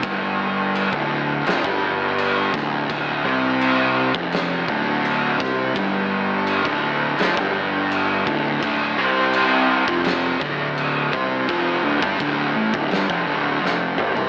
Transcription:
<<
  \new Staff \with { instrumentName = "Distorted electric guitar" } { \clef bass \time 4/4 \key d \minor \tempo 4 = 84 <g, g>4~ <g, g>16 <d, d>8. <f, f>16 <g, g>4~ <g, g>16 <d, d>8 | <d, d>8 <c c'>4~ <c c'>16 <f, f>8. <d, d>4 <c c'>8 | <g, g>4~ <g, g>16 <d, d>8. <f, f>16 <g, g>4~ <g, g>16 <d, d>8 | <d, d>8 <c c'>4~ <c c'>16 <f, f>8. <d, d>4 <c c'>8 |
<f, f>8 <d, d>16 <g, g>16 <d, d>8 <a, a>16 <d, d>16 <g, g>16 <f, f>16 <d, d>8 <f, f>8 <g, g>16 <c c'>16 | }
  \new Staff \with { instrumentName = "Fingered electric bass" } { \clef bass \time 4/4 \key d \minor g,,4~ g,,16 d,,8. f,,16 g,,4~ g,,16 d,,8 | d,,8 c,4~ c,16 f,,8. d,,4 c,8 | g,,4~ g,,16 d,,8. f,,16 g,,4~ g,,16 d,,8 | d,,8 c,4~ c,16 f,,8. d,,4 c,8 |
f,,8 d,,16 g,,16 d,,8 a,,16 d,,16 g,,16 f,,16 d,,8 f,,8 g,,16 c,16 | }
  \new DrumStaff \with { instrumentName = "Drums" } \drummode { \time 4/4 <cymc bd>4 cymc16 bd8. <cymc sn>16 bd8. cymc8 <bd sn>8 | <cymc bd>4 cymc8. bd16 <cymc sn>8 bd8 cymc8 <bd sn>8 | <cymc bd>4 cymc16 bd8. <cymc sn>16 bd8. cymc8 bd8 | <cymc bd>4 cymc8. bd16 <cymc sn>8 bd8 cymc8 bd8 |
<cymc bd>8. bd16 <cymc bd>8. bd16 <cymc sn>16 bd8. sn8 toml16 tomfh16 | }
>>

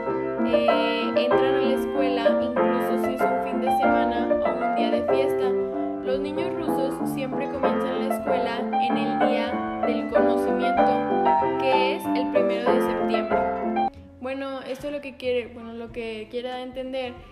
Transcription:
<<
  \new Staff \with { instrumentName = "Upright piano" } { \time 2/4 \key c \mixolydian \tempo 4 = 95 <bes' c'' e''>8. d''16 <bes' c'' e''>8. d''16 | <e' g' c''>4. d''8 | <f' a' c''>8. e''16 <a' c'' f''>8. g''16 | <bes' d'' f''>8. d''16 e''16 f''8 d''16 |
<g' c'' e''>2~ | <g' c'' e''>4. r8 | <f' a' c''>8. e''16 <a' c'' f''>8. g''16~ | g''8 <c'' d'' fis''>4 e''8 |
<g' b' d''>8. f''16 <b' d'' g''>8. <e'' g'' bes''>16~ | <e'' g'' bes''>8 a''4 d''8 | <f' a' c''>8. e''16 <a' c'' f''>8. g''16 | }
  \new Staff \with { instrumentName = "Upright piano" } { \time 2/4 \key c \mixolydian <c e'>8 <bes c' e'>8 g,8 <bes c' e'>8 | c8 <bes c' e'>8 g,8 <bes c' e'>8 | <f, a>8 <a c' f'>8 c,8 <a c' f'>8 | <bes, d'>8 <bes d' f'>8 f,8 <bes d' f'>8 |
<c e'>8 <g c'>8 g,8 <g c'>8 | <c e'>8 <e, e>8 <d, d>8 <e, e>8 | <f, a>8 <a c'>8 c,8 <a c'>8 | <d, fis>8 <a c' d'>8 a,8 <a c' d'>8 |
<g, b>8 <g b f'>8 d,8 <g b f'>8 | <c e'>8 <g c' e'>8 g,8 <g c' e'>8 | <f, a>8 <a c' f'>8 c,8 <a c' f'>8 | }
>>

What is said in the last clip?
eh, entran a la escuela incluso si es un fin de semana o un día de fiesta. Los niños rusos siempre comienzan la escuela en el día del conocimiento que es el primero de septiembre. Bueno, esto lo que quiere, bueno, lo que entender